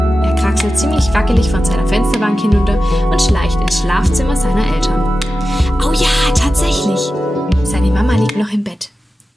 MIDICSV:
0, 0, Header, 1, 6, 480
1, 0, Start_track
1, 0, Tempo, 769231
1, 852, Time_signature, 4, 2, 24, 8
1, 5253, End_track
2, 0, Start_track
2, 0, Title_t, "Analog synth pad"
2, 0, Program_c, 0, 89
2, 0, Note_on_c, 0, 66, 85
2, 0, Note_on_c, 0, 76, 72
2, 0, Note_on_c, 0, 78, 72
2, 0, Note_on_c, 0, 88, 90
2, 833, Note_off_c, 0, 78, 0
2, 834, Note_off_c, 0, 76, 0
2, 834, Note_off_c, 0, 88, 0
2, 852, Note_on_c, 0, 78, 78
2, 854, Note_on_c, 0, 83, 77
2, 854, Note_on_c, 0, 85, 89
2, 2508, Note_off_c, 0, 66, 0
2, 2517, Note_off_c, 0, 85, 0
2, 2531, Note_on_c, 0, 88, 90
2, 2532, Note_on_c, 0, 71, 83
2, 4668, Note_off_c, 0, 78, 0
2, 4670, Note_off_c, 0, 88, 0
2, 4694, Note_on_c, 0, 81, 73
2, 5253, Note_off_c, 0, 71, 0
2, 5253, Note_off_c, 0, 81, 0
2, 5253, Note_off_c, 0, 83, 0
2, 5253, End_track
3, 0, Start_track
3, 0, Title_t, "FM electric piano"
3, 0, Program_c, 1, 5
3, 0, Control_c, 1, 64, 127
3, 0, Note_on_c, 1, 54, 72
3, 0, Note_on_c, 1, 56, 77
3, 0, Note_on_c, 1, 57, 66
3, 0, Note_on_c, 1, 61, 60
3, 0, Note_on_c, 1, 64, 62
3, 139, Note_on_c, 1, 76, 65
3, 359, Note_off_c, 1, 76, 0
3, 382, Note_on_c, 1, 80, 71
3, 601, Note_off_c, 1, 80, 0
3, 620, Note_on_c, 1, 81, 68
3, 816, Note_off_c, 1, 54, 0
3, 823, Note_off_c, 1, 57, 0
3, 827, Note_on_c, 1, 54, 74
3, 831, Note_off_c, 1, 61, 0
3, 838, Note_off_c, 1, 64, 0
3, 840, Note_off_c, 1, 81, 0
3, 842, Note_on_c, 1, 59, 66
3, 845, Note_off_c, 1, 56, 0
3, 857, Note_on_c, 1, 61, 66
3, 861, Control_c, 1, 64, 0
3, 872, Note_on_c, 1, 64, 65
3, 886, Note_on_c, 1, 69, 79
3, 980, Control_c, 1, 64, 127
3, 2495, Note_off_c, 1, 54, 0
3, 2502, Note_off_c, 1, 59, 0
3, 2508, Note_on_c, 1, 54, 74
3, 2510, Note_off_c, 1, 61, 0
3, 2517, Note_off_c, 1, 64, 0
3, 2522, Note_on_c, 1, 59, 65
3, 2524, Note_off_c, 1, 69, 0
3, 2538, Note_on_c, 1, 61, 67
3, 2542, Control_c, 1, 64, 0
3, 2552, Note_on_c, 1, 64, 65
3, 2567, Note_on_c, 1, 69, 82
3, 2637, Control_c, 1, 64, 127
3, 3950, Note_off_c, 1, 61, 0
3, 3958, Note_off_c, 1, 64, 0
3, 3965, Note_off_c, 1, 69, 0
3, 3976, Note_on_c, 1, 76, 59
3, 3981, Note_on_c, 1, 71, 50
3, 4098, Note_off_c, 1, 76, 0
3, 4100, Note_off_c, 1, 71, 0
3, 4107, Note_on_c, 1, 74, 64
3, 4110, Note_on_c, 1, 69, 54
3, 4210, Note_off_c, 1, 74, 0
3, 4211, Note_off_c, 1, 69, 0
3, 4215, Note_on_c, 1, 73, 66
3, 4220, Note_on_c, 1, 68, 54
3, 4337, Note_off_c, 1, 73, 0
3, 4340, Note_off_c, 1, 68, 0
3, 4349, Note_on_c, 1, 71, 71
3, 4354, Note_on_c, 1, 66, 59
3, 4415, Note_off_c, 1, 54, 0
3, 4423, Note_off_c, 1, 59, 0
3, 4451, Note_off_c, 1, 71, 0
3, 4453, Note_off_c, 1, 66, 0
3, 4460, Note_on_c, 1, 69, 63
3, 4464, Note_on_c, 1, 64, 55
3, 4580, Note_off_c, 1, 69, 0
3, 4582, Note_off_c, 1, 64, 0
3, 4587, Note_on_c, 1, 66, 56
3, 4591, Note_on_c, 1, 61, 50
3, 4670, Note_on_c, 1, 54, 71
3, 4685, Note_on_c, 1, 59, 64
3, 4693, Note_off_c, 1, 61, 0
3, 4700, Control_c, 1, 64, 0
3, 4700, Note_on_c, 1, 61, 64
3, 4714, Note_on_c, 1, 62, 66
3, 4729, Note_on_c, 1, 69, 74
3, 4813, Note_off_c, 1, 66, 0
3, 4814, Control_c, 1, 64, 127
3, 5253, Note_off_c, 1, 54, 0
3, 5253, Note_off_c, 1, 59, 0
3, 5253, Note_off_c, 1, 61, 0
3, 5253, Note_off_c, 1, 62, 0
3, 5253, Note_off_c, 1, 69, 0
3, 5253, End_track
4, 0, Start_track
4, 0, Title_t, "Nylon-string guitar"
4, 0, Program_c, 2, 24
4, 0, Note_on_c, 2, 54, 78
4, 0, Note_on_c, 2, 64, 58
4, 0, Note_on_c, 2, 68, 68
4, 22, Note_on_c, 2, 57, 56
4, 130, Note_off_c, 2, 64, 0
4, 132, Note_on_c, 2, 64, 61
4, 261, Note_off_c, 2, 57, 0
4, 264, Note_on_c, 2, 57, 54
4, 371, Note_off_c, 2, 64, 0
4, 374, Note_on_c, 2, 64, 64
4, 499, Note_off_c, 2, 57, 0
4, 501, Note_on_c, 2, 57, 57
4, 609, Note_off_c, 2, 64, 0
4, 611, Note_on_c, 2, 64, 63
4, 736, Note_off_c, 2, 68, 0
4, 743, Note_on_c, 2, 68, 60
4, 850, Note_off_c, 2, 54, 0
4, 852, Note_on_c, 2, 52, 79
4, 856, Note_on_c, 2, 71, 70
4, 905, Note_off_c, 2, 68, 0
4, 980, Note_off_c, 2, 64, 0
4, 982, Note_on_c, 2, 61, 59
4, 1092, Note_on_c, 2, 66, 61
4, 1220, Note_off_c, 2, 61, 0
4, 1223, Note_on_c, 2, 61, 62
4, 1329, Note_off_c, 2, 66, 0
4, 1332, Note_on_c, 2, 66, 62
4, 1461, Note_off_c, 2, 61, 0
4, 1464, Note_on_c, 2, 61, 61
4, 1571, Note_off_c, 2, 66, 0
4, 1573, Note_on_c, 2, 66, 60
4, 1699, Note_off_c, 2, 71, 0
4, 1702, Note_on_c, 2, 71, 65
4, 1721, Note_off_c, 2, 57, 0
4, 1809, Note_off_c, 2, 52, 0
4, 1811, Note_on_c, 2, 52, 85
4, 1813, Note_off_c, 2, 71, 0
4, 1815, Note_on_c, 2, 71, 69
4, 1940, Note_off_c, 2, 61, 0
4, 1942, Note_on_c, 2, 61, 60
4, 2049, Note_off_c, 2, 66, 0
4, 2178, Note_off_c, 2, 61, 0
4, 2181, Note_on_c, 2, 61, 56
4, 2292, Note_on_c, 2, 66, 62
4, 2419, Note_off_c, 2, 61, 0
4, 2422, Note_on_c, 2, 61, 56
4, 2528, Note_off_c, 2, 52, 0
4, 2530, Note_on_c, 2, 50, 79
4, 2658, Note_off_c, 2, 71, 0
4, 2661, Note_on_c, 2, 71, 60
4, 2679, Note_off_c, 2, 61, 0
4, 2768, Note_off_c, 2, 50, 0
4, 2770, Note_on_c, 2, 50, 83
4, 2771, Note_off_c, 2, 71, 0
4, 2774, Note_on_c, 2, 71, 70
4, 2901, Note_on_c, 2, 61, 57
4, 3007, Note_off_c, 2, 66, 0
4, 3010, Note_on_c, 2, 66, 59
4, 3139, Note_off_c, 2, 61, 0
4, 3142, Note_on_c, 2, 61, 57
4, 3252, Note_off_c, 2, 66, 0
4, 3254, Note_on_c, 2, 66, 60
4, 3380, Note_off_c, 2, 61, 0
4, 3383, Note_on_c, 2, 61, 58
4, 3491, Note_off_c, 2, 66, 0
4, 3493, Note_on_c, 2, 66, 57
4, 3622, Note_off_c, 2, 71, 0
4, 3624, Note_on_c, 2, 71, 61
4, 3732, Note_off_c, 2, 50, 0
4, 3735, Note_on_c, 2, 50, 84
4, 3736, Note_off_c, 2, 71, 0
4, 3739, Note_on_c, 2, 71, 71
4, 3860, Note_off_c, 2, 61, 0
4, 3863, Note_on_c, 2, 61, 56
4, 3973, Note_off_c, 2, 66, 0
4, 3975, Note_on_c, 2, 66, 61
4, 4103, Note_off_c, 2, 61, 0
4, 4105, Note_on_c, 2, 61, 58
4, 4212, Note_off_c, 2, 66, 0
4, 4215, Note_on_c, 2, 66, 60
4, 4341, Note_off_c, 2, 61, 0
4, 4344, Note_on_c, 2, 61, 56
4, 4452, Note_off_c, 2, 66, 0
4, 4455, Note_on_c, 2, 66, 60
4, 4582, Note_off_c, 2, 71, 0
4, 4584, Note_on_c, 2, 71, 61
4, 4694, Note_on_c, 2, 59, 77
4, 4695, Note_off_c, 2, 71, 0
4, 4697, Note_on_c, 2, 73, 64
4, 4823, Note_off_c, 2, 61, 0
4, 4825, Note_on_c, 2, 62, 54
4, 4933, Note_off_c, 2, 66, 0
4, 4935, Note_on_c, 2, 69, 58
4, 5062, Note_off_c, 2, 62, 0
4, 5065, Note_on_c, 2, 62, 58
4, 5169, Note_off_c, 2, 69, 0
4, 5176, Note_on_c, 2, 69, 57
4, 5253, Note_off_c, 2, 50, 0
4, 5253, Note_off_c, 2, 59, 0
4, 5253, Note_off_c, 2, 62, 0
4, 5253, Note_off_c, 2, 69, 0
4, 5253, Note_off_c, 2, 73, 0
4, 5253, End_track
5, 0, Start_track
5, 0, Title_t, "808-style bass"
5, 0, Program_c, 3, 38
5, 0, Note_on_c, 3, 37, 92
5, 588, Note_off_c, 3, 37, 0
5, 614, Note_on_c, 3, 30, 100
5, 844, Note_off_c, 3, 30, 0
5, 854, Note_on_c, 3, 28, 102
5, 1314, Note_off_c, 3, 28, 0
5, 1572, Note_on_c, 3, 28, 103
5, 2033, Note_off_c, 3, 28, 0
5, 2053, Note_on_c, 3, 28, 106
5, 2514, Note_off_c, 3, 28, 0
5, 2533, Note_on_c, 3, 26, 103
5, 3468, Note_off_c, 3, 26, 0
5, 3493, Note_on_c, 3, 26, 97
5, 3953, Note_off_c, 3, 26, 0
5, 3972, Note_on_c, 3, 30, 106
5, 4203, Note_off_c, 3, 30, 0
5, 4694, Note_on_c, 3, 35, 98
5, 5063, Note_on_c, 3, 47, 101
5, 5073, Note_off_c, 3, 35, 0
5, 5168, Note_off_c, 3, 47, 0
5, 5253, End_track
6, 0, Start_track
6, 0, Title_t, "Drums"
6, 375, Note_on_c, 9, 26, 110
6, 438, Note_off_c, 9, 26, 0
6, 614, Note_on_c, 9, 36, 91
6, 676, Note_off_c, 9, 36, 0
6, 853, Note_on_c, 9, 36, 116
6, 915, Note_off_c, 9, 36, 0
6, 1334, Note_on_c, 9, 26, 108
6, 1397, Note_off_c, 9, 26, 0
6, 1572, Note_on_c, 9, 36, 84
6, 1635, Note_off_c, 9, 36, 0
6, 2052, Note_on_c, 9, 36, 95
6, 2115, Note_off_c, 9, 36, 0
6, 2295, Note_on_c, 9, 26, 105
6, 2358, Note_off_c, 9, 26, 0
6, 2533, Note_on_c, 9, 36, 108
6, 2595, Note_off_c, 9, 36, 0
6, 3255, Note_on_c, 9, 26, 108
6, 3317, Note_off_c, 9, 26, 0
6, 3492, Note_on_c, 9, 36, 86
6, 3554, Note_off_c, 9, 36, 0
6, 3972, Note_on_c, 9, 36, 103
6, 4034, Note_off_c, 9, 36, 0
6, 4693, Note_on_c, 9, 36, 115
6, 4755, Note_off_c, 9, 36, 0
6, 5174, Note_on_c, 9, 26, 107
6, 5237, Note_off_c, 9, 26, 0
6, 5253, End_track
0, 0, End_of_file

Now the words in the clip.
Er kraxelt ziemlich wackelig von seiner Fensterbank hinunter und schleicht ins Schlafzimmer seiner Eltern. Oh ja, tatsächlich. Seine Mama liegt noch im Bett.